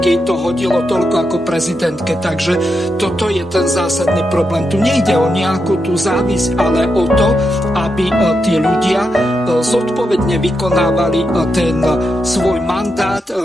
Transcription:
Already playing: E2 C#5
0.45 B2
0.70 D#5
0.95 E4 G#4 E5
1.50 B3
2.00 F#2
2.53 E4 F#4 B4
3.05 F2
3.55 C#4 G#4 C#5
4.08 F#2 D#5
4.58 C#3
4.82 E5
5.07 C#4 A4 F#5
5.61 E3
6.10 B1 B4
6.60 B3 A4 D#5
7.10 C#2 C#5
7.64 G#3 G#4
8.12 A2 E5
8.64 A3 F#4 F#5
9.15 B2 D#5
9.66 A3 F#4
10.18 C#2
10.71 G#3 E4 C#5
11.28 B1
11.83 B3 F#4 D#5
12.40 E2 E5
12.98 B2 F#5

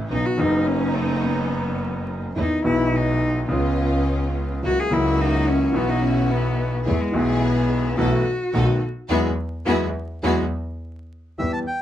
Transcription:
0.09 B1 B2 C#3 F#3 B3 C#4 D#4
0.14 D#4
0.26 F#4
0.37 F#1 F#2 C#3 F#3 B3 C#4 D#4
0.41 D#4
0.67 C#4
0.94 A3
1.24 B3
2.36 E2 D#3 E3 G#3 B3 D#4 E4
2.41 D#4
2.62 B1 B2 E3 G#3 B3 D#4 E4
2.96 D#4
3.45 C#3 D#4
3.49 C#2 G#3 B3 C#4 F4
4.62 C#2 C#3 F#3 A#3 E4 F#4
4.80 G#4
4.90 C#2 C#3 F#3 A#3 E4 F#4
5.21 D#4
5.49 C#4
5.72 B1 B2 E3 F#3 B3 E4 F#4
5.76 B3 F#4
5.89 D#4
6.02 C#4
6.31 B3
6.85 E2 E3 G#3 A3 B3 E4 G#4
7.01 G#3
7.12 B1 B2 E3 G#3 A3 B3 E4 G#4
7.16 G#4
7.42 B3
7.97 B1 B2 E3 A3 B3 E4 F#4 A4
8.53 B1 B2 D#3 A3 B3 D#4 F#4 A4
9.09 E2 E3 F#3 G#3 B3 E4 F#4 G#4
9.66 E2 E3 F#3 G#3 B3 E4 F#4 G#4
10.23 E2 E3 F#3 G#3 B3 E4 F#4 G#4
11.38 E2 E3 G3 B3 G4 E5
11.53 A5
11.67 G5

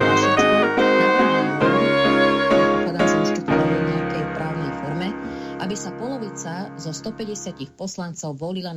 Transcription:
0.00 G#1 G#2 G#3 C4 D#4 F#4 A#4 C5
0.22 C#5
0.37 G#3 C4 D#4 F#4 G#4 D#5
0.62 A#4
0.77 G#3 C4 D#4 F#4 A#4 C5
1.19 G#3 C4 D#4 F#4 G#4
1.61 C#2 C#3 G#3 C#4 D#4 F4 A#4 C#5
2.04 G#3 C#4 D#4 F4 C#5
2.50 G#3 C#4 D#4 F4 C#5
2.99 G#3 C#4 D#4 F4 C#5
3.48 C#2 F3 C#4 D#4
3.52 A#4

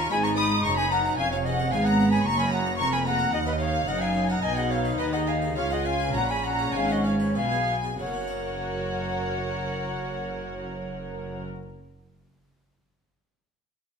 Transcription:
Already playing: D#2 F4 A#4 C#6
0.00 A#5 C#6
0.10 G#1 G#2 G#3 D#4 G#5 B5
0.24 B4 A#5 C#6
0.36 G#4 B5 D#6
0.52 D#5
0.64 F#1 F#2 G#4 A#5 C#6
0.77 B4 G#5 B5
0.91 A#4 F#5 A#5
1.05 B4
1.17 F1 F2 C#4 F5 G#5
1.31 C#5 F5
1.44 G#4 D#5 F#5
1.60 C#5
1.71 G#1 G#2 B3 G#4 F5 G#5
1.85 C#5 F#5 A#5
2.00 B4
2.12 C#5 G#5 B5
2.25 F#1 F#2 A#3 A#5 C#6
2.38 A#4 G#5 B5
2.51 F#4 F#5 A#5
2.66 C#5
2.78 F1 F2 F#4 A#5 C#6
2.92 A#4 G#5 B5
3.05 G#4 F#5 A#5
3.19 A#4
3.32 D#2 D#4 D#5 F#5
3.46 A#4 B4 D#5
3.59 D#4 C#5 F5
3.75 D#5
3.87 F#1 F#2 A#4 D#5 F#5
4.01 D#4 F5 G#5
4.15 C#4
4.29 A#4 F#5 A#5
4.43 B1 B2 D#4 D#5 G#5
4.56 G#4 D#5 F#5
4.70 D#4 C#5 F5
4.85 B4
4.98 D#2 D#3 D#4 B4 D#5
5.13 G#4 D#5 F#5
5.27 F#4 F5 G#5
5.42 G#4
5.56 C#2 C#3 F4 C#5 F5
5.70 G#4 D#5 F#5
5.85 F4 F5 G#5
6.00 B4
6.14 A#1 A#2 C#4 F4 F#5 A#5
6.29 G#4 G#5 B5
6.44 F#4 F#5 A#5
6.59 G#4
6.73 G#1 G#2 G#3 F5 G#5
6.89 G#4 D#5 F#5
7.04 F4 C#5 F5
7.20 B4
7.35 B1 B2 B3 F4 F5 G#5
7.52 G#4
7.68 F#4
7.84 G#4
7.99 F#1 F#2 F#3 F#4 A#4 C#5 F#5
8.07 A#3
8.14 C#4
8.21 F#4
8.28 C#5

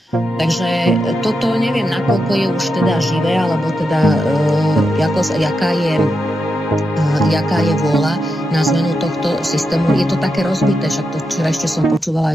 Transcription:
0.13 A#2 C#3 F3 A#3 C4 F4 A#4
0.86 A#2 F3 A#3
2.08 A#2 F3 A#3 D#4
2.81 A#2 F3 A#3
4.03 G#2 D#3 G#3 C4 G#4
4.76 G#2 D#3 G#3
5.98 G#2 D#3 G#3
6.71 G#2 D#3 G#3
7.20 G#2 D#3 G#3
7.57 G#2 D#3 G#3
7.93 C#3 G#3 C#4 F4
8.66 C#3 G#3 C#4
9.88 C#3 G#3 C#4
10.62 C#3 G#3 C#4
11.83 D#3 A#3 D#4 F#4 A#4

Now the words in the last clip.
Takže toto neviem, nakoľko je už teda živé, alebo teda uh, ako, jaká je Uh, jaká je vôľa na zmenu tohto systému. Je to také rozbité, však to včera ešte som počúvala